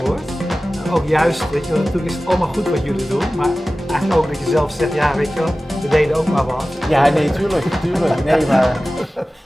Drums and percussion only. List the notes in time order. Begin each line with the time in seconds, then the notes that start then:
0.06 kick, closed hi-hat, ride, shaker
0.18 snare, closed hi-hat, shaker
0.28 open hi-hat, ride, shaker
0.40 cross-stick, snare, closed hi-hat, shaker
0.51 kick, snare, clap, closed hi-hat, ride, shaker
0.63 closed hi-hat
0.74 open hi-hat, ride, shaker
0.85 snare, closed hi-hat, shaker
0.96 kick, cross-stick, closed hi-hat, ride, shaker
1.08 snare, closed hi-hat, shaker
1.19 open hi-hat, ride, shaker
1.31 snare, closed hi-hat, shaker
1.41 kick, snare, clap, closed hi-hat, ride, shaker
1.53 cross-stick, closed hi-hat
1.64 open hi-hat, ride, shaker
1.76 snare, closed hi-hat, shaker
1.86 kick, closed hi-hat, ride, shaker
1.98 closed hi-hat, shaker
2.09 cross-stick, open hi-hat, ride, shaker
2.21 closed hi-hat, shaker
2.31 kick, snare, clap, closed hi-hat, ride, shaker
2.43 closed hi-hat, shaker
2.54 open hi-hat, ride, shaker
2.66 cross-stick, snare, closed hi-hat, shaker
2.77 kick, closed hi-hat, ride, shaker
2.88 closed hi-hat, shaker
2.99 snare, open hi-hat, ride, shaker
3.11 closed hi-hat, shaker
3.22 kick, cross-stick, snare, clap, closed hi-hat, ride, shaker
3.34 closed hi-hat, shaker
3.44 open hi-hat, ride, shaker
3.56 snare, closed hi-hat, shaker
3.67 kick, cross-stick, closed hi-hat, ride, shaker
3.79 snare, closed hi-hat, shaker
3.89 open hi-hat, ride, shaker
4.01 snare, closed hi-hat, shaker
4.12 kick, snare, clap, closed hi-hat, ride, shaker
4.24 cross-stick, closed hi-hat
4.34 open hi-hat, ride, shaker
4.46 snare, closed hi-hat, shaker
4.57 kick, closed hi-hat, ride, shaker
4.69 snare, closed hi-hat, shaker
4.80 cross-stick, open hi-hat, ride, shaker
4.92 snare, closed hi-hat, shaker
5.02 kick, snare, clap, closed hi-hat, ride, shaker
5.14 closed hi-hat
5.25 open hi-hat, ride, shaker
5.37 cross-stick, snare, closed hi-hat, shaker
5.47 kick, closed hi-hat, ride, shaker
5.59 closed hi-hat, shaker
5.70 open hi-hat, ride, shaker
5.82 closed hi-hat, shaker
5.92 kick, cross-stick, snare, clap, closed hi-hat, ride, shaker
6.04 closed hi-hat, shaker
6.15 open hi-hat, ride, shaker
6.27 closed hi-hat, shaker
6.38 kick, closed hi-hat, ride, shaker
6.49 cross-stick, closed hi-hat, shaker
6.60 snare, open hi-hat, ride, shaker
6.72 closed hi-hat, shaker
6.83 kick, snare, clap, closed hi-hat, ride, shaker
6.95 closed hi-hat, shaker
7.05 cross-stick, open hi-hat, ride, shaker
7.17 snare, closed hi-hat, shaker
7.28 kick, closed hi-hat, ride, shaker
7.40 snare, closed hi-hat, shaker
7.50 open hi-hat, ride, shaker
7.62 cross-stick, snare, closed hi-hat, shaker
7.73 kick, snare, clap, closed hi-hat, ride, shaker
7.85 closed hi-hat
7.96 open hi-hat, ride, shaker
8.07 snare, closed hi-hat, shaker
8.18 kick, cross-stick, closed hi-hat, ride, shaker
8.30 snare, closed hi-hat, shaker
8.41 open hi-hat, ride, shaker
8.53 snare, closed hi-hat, shaker
8.63 kick, snare, clap, closed hi-hat, ride, shaker
8.75 cross-stick, closed hi-hat
8.86 open hi-hat, ride, shaker
8.98 snare, closed hi-hat, shaker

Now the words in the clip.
word? Ook juist, weet je wel, natuurlijk is het allemaal goed wat jullie doen, maar eigenlijk ook dat je zelf zegt, ja, weet je wel, we deden ook maar wat. Ja, nee, tuurlijk, tuurlijk. Nee, maar